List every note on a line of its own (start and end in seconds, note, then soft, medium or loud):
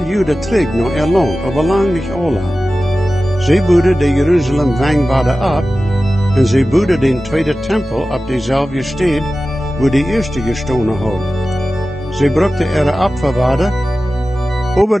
0.04 2.12 E1 medium
0.04 2.12 E2 loud
0.18 0.30 E3 medium
0.30 0.43 C#4 medium
0.43 0.56 G4 medium
0.58 0.70 A4 medium
0.70 0.82 E5 medium
0.83 0.96 C#5 medium
0.97 1.09 G5 loud
1.09 1.22 C#5 medium
1.22 1.35 G5 medium
1.36 1.49 C#5 medium
1.50 1.62 A4 medium
1.64 1.76 G4 medium
1.76 1.88 C#4 medium
1.89 2.02 E3 medium
2.02 2.14 C#4 medium
2.15 4.25 F#1 loud
2.15 4.25 F#2 loud
2.28 2.41 F#3 medium
2.41 2.54 D4 medium
2.54 2.67 F#4 medium
2.68 2.81 A4 medium
2.81 2.94 D5 loud
2.94 3.07 A4 medium
3.07 3.20 F#5 loud
3.22 3.35 D5 medium
3.35 3.48 F#5 medium
3.49 3.61 D5 medium
3.62 3.74 A4 medium
3.75 3.88 F#4 medium
3.89 4.01 D4 medium
4.02 4.14 F#3 medium
4.15 4.27 D4 medium
4.29 5.33 B1 medium
4.29 5.33 B2 loud
4.42 4.54 F#3 medium
4.55 4.67 B3 medium
4.69 4.81 F#4 medium
4.82 4.94 B4 medium
4.95 5.07 D5 medium
5.08 5.21 B4 medium
5.22 5.33 F#5 loud
5.35 6.41 G1 medium
5.35 6.41 G2 medium
5.48 5.61 G3 medium
5.62 5.74 B3 medium
5.75 5.88 E4 medium
5.88 6.01 B4 medium
6.02 6.15 E5 medium
6.16 6.29 B4 medium
6.29 6.42 E5 medium
6.43 8.60 A1 medium
6.43 8.60 A2 medium
6.58 6.71 E3 medium
6.73 6.85 C#4 medium
6.87 6.99 E4 medium
7.01 7.13 A4 medium
7.14 7.26 E5 medium
7.28 7.40 C#5 medium
7.40 7.53 E5 medium
7.55 7.67 C#5 medium
7.68 7.80 E5 medium
7.82 7.94 C#5 medium
7.97 8.09 A4 medium
8.10 8.22 E4 medium
8.24 8.36 C#4 medium
8.38 8.50 E3 medium
8.51 8.63 C#4 medium
8.65 10.74 D1 medium
8.65 10.74 D2 medium
8.78 8.90 D4 medium
8.91 9.03 A4 medium
9.06 9.18 D5 medium
9.19 9.31 A4 medium
9.33 9.45 F#5 loud
9.46 9.57 D5 medium
9.58 9.70 A4 medium
9.72 9.84 A2 medium
9.85 9.97 D4 medium
9.98 10.10 A4 medium
10.12 10.24 D5 medium
10.25 10.37 A4 medium
10.37 10.50 F#5 medium
10.50 10.63 D5 medium
10.64 10.75 A4 medium
10.77 11.83 F#1 medium
10.77 11.83 F#2 medium
10.91 11.03 D4 medium
11.05 11.17 A4 medium
11.19 11.30 D5 medium
11.33 11.44 A4 medium
11.45 11.57 F#5 loud
11.58 11.70 D5 medium
11.73 11.84 A4 medium
11.85 12.88 F#1 medium
11.85 12.88 F#2 medium
11.99 12.10 D4 medium
12.12 12.23 A4 medium
12.25 12.36 D5 medium
12.38 12.50 A4 medium
12.52 12.63 F#5 medium
12.65 12.76 D5 medium
12.78 12.89 A4 medium
12.91 14.82 B1 medium
12.91 14.82 B2 medium
13.05 13.16 B3 medium
13.18 13.30 B4 medium
13.32 13.43 D5 medium
13.43 13.55 B4 medium
13.57 13.69 F#5 loud
13.70 13.82 B4 medium
13.83 13.95 D5 medium
13.96 14.08 F#3 medium
14.10 14.22 B3 medium
14.23 14.35 B4 medium
14.35 14.48 D5 medium
14.49 14.61 B4 medium
14.62 14.74 F#5 medium
14.75 14.82 B4 medium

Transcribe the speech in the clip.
Joden terug naar er land, maar lang niet alle. Zij boeden de Jeruzalem wangwaarde op, en zij boeden den tweede tempel op dezelfde stad, waar de eerste gestonen had. Ze brukte ihre Apfelwade, aber